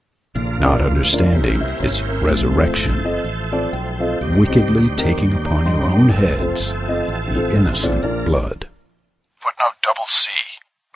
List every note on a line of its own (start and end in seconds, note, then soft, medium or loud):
0.35 0.76 A#1 loud
0.35 1.07 A#2 medium
0.35 1.30 D3 medium
0.35 1.30 F3 soft
0.35 2.26 A#3 soft
0.35 1.30 F4 medium
0.64 0.78 D4 medium
0.64 0.78 F4 medium
0.64 0.78 A#4 medium
0.64 0.78 D5 medium
0.83 1.24 D2 medium
1.12 1.26 D4 medium
1.12 1.26 F4 medium
1.12 1.26 A#4 medium
1.12 1.27 D5 medium
1.31 1.73 C2 medium
1.31 2.04 C3 medium
1.31 2.27 C#4 medium
1.31 2.27 E4 medium
1.31 6.08 C5 medium
1.61 1.80 G4 soft
1.61 1.80 E5 medium
1.80 2.21 G#1 medium
1.80 2.07 E4 medium
1.80 2.07 C#5 medium
2.09 2.54 C#4 medium
2.09 2.54 A#4 medium
2.28 2.69 A1 medium
2.28 3.00 A2 medium
2.28 4.19 F3 medium
2.28 4.19 A3 soft
2.28 4.19 A4 medium
2.56 2.70 C4 medium
2.56 2.71 F4 medium
2.56 2.71 A4 medium
2.56 2.71 C5 medium
2.76 3.17 G1 medium
3.04 3.18 C4 medium
3.04 3.19 F4 medium
3.04 3.19 A4 medium
3.04 3.19 D#5 medium
3.24 3.65 A1 medium
3.52 3.66 C4 medium
3.52 3.66 F4 medium
3.52 3.67 A4 medium
3.52 3.67 D5 medium
3.52 3.71 A5 medium
3.73 4.14 B1 medium
3.73 3.98 G5 medium
4.00 4.14 C4 medium
4.00 4.14 F4 medium
4.00 4.15 A4 medium
4.00 4.15 D#5 medium
4.00 4.19 F5 medium
4.21 4.62 C2 medium
4.21 4.92 C3 medium
4.21 6.11 G3 medium
4.21 6.11 D#4 medium
4.21 6.11 G4 medium
4.49 4.63 C4 medium
4.49 4.63 D#4 medium
4.49 4.63 G4 medium
4.49 4.63 C5 medium
4.69 5.10 D2 medium
4.97 5.11 C4 medium
4.97 5.11 D#4 medium
4.97 5.11 G4 medium
4.97 5.12 A#4 medium
5.17 5.58 D#2 medium
5.46 5.65 D5 medium
5.46 5.64 A#5 medium
5.66 6.06 G2 medium
5.66 5.92 D#5 medium
5.66 5.91 C6 medium
5.93 6.39 A#4 soft
5.93 6.38 G5 medium
6.12 6.53 F1 medium
6.12 8.01 F3 medium
6.12 8.02 A3 soft
6.12 8.02 C4 medium
6.12 8.02 A4 medium
6.41 6.55 C4 medium
6.41 6.55 F4 medium
6.41 6.55 A4 medium
6.41 6.55 C5 medium
6.60 7.01 G1 medium
6.88 7.02 C4 medium
6.88 7.02 F4 medium
6.88 7.02 A4 medium
6.88 7.03 D#5 medium
7.08 7.49 A1 medium
7.35 7.50 C4 medium
7.35 7.50 F4 medium
7.35 7.50 A4 medium
7.35 7.50 C5 medium
7.56 7.96 A1 medium
7.82 7.97 C4 medium
7.82 7.97 F4 medium
7.82 7.97 A4 medium
7.82 7.97 D5 medium
8.02 8.28 A#1 medium
8.02 8.29 A#1 medium
8.02 8.28 F3 medium
8.02 8.28 A#3 soft
8.02 8.28 D4 soft
8.02 8.29 D4 medium
8.02 8.29 F4 medium
8.02 8.28 A#4 medium
8.02 8.29 A#4 medium
8.02 8.29 D5 medium